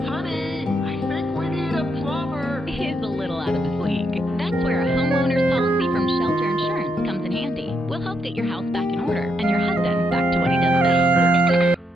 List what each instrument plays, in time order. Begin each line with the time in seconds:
Already playing: steel-string acoustic guitar G2 D#3 A#3 C4 G4
0.31 steel-string acoustic guitar A#4
0.66 steel-string acoustic guitar G2 G4
1.02 steel-string acoustic guitar C4
1.36 steel-string acoustic guitar D#3
1.71 steel-string acoustic guitar A#3
2.08 steel-string acoustic guitar C4
2.43 steel-string acoustic guitar A#3
2.78 steel-string acoustic guitar C4
3.12 steel-string acoustic guitar A#4
3.46 steel-string acoustic guitar F2 G#4
3.83 steel-string acoustic guitar G#3
4.17 steel-string acoustic guitar F3
4.51 steel-string acoustic guitar C4, clarinet A#4
4.87 steel-string acoustic guitar C3, clarinet C5
5.11 clarinet C#5
5.35 clarinet C5
5.57 steel-string acoustic guitar F3, clarinet G#4
5.81 clarinet F4
5.93 steel-string acoustic guitar C4
6.27 steel-string acoustic guitar D#3 D#4
6.62 steel-string acoustic guitar D#4
6.97 steel-string acoustic guitar A#3
7.33 steel-string acoustic guitar D#4
7.67 steel-string acoustic guitar A#2
8.37 steel-string acoustic guitar A#3
8.74 steel-string acoustic guitar G4
9.07 steel-string acoustic guitar F2 G#4
9.43 steel-string acoustic guitar G#3, clarinet F5
9.77 steel-string acoustic guitar F3, clarinet D#5
10.11 steel-string acoustic guitar C4, clarinet F5
10.46 steel-string acoustic guitar C3, clarinet G5
10.81 clarinet F5
11.16 steel-string acoustic guitar F3
11.49 steel-string acoustic guitar G#4, clarinet C5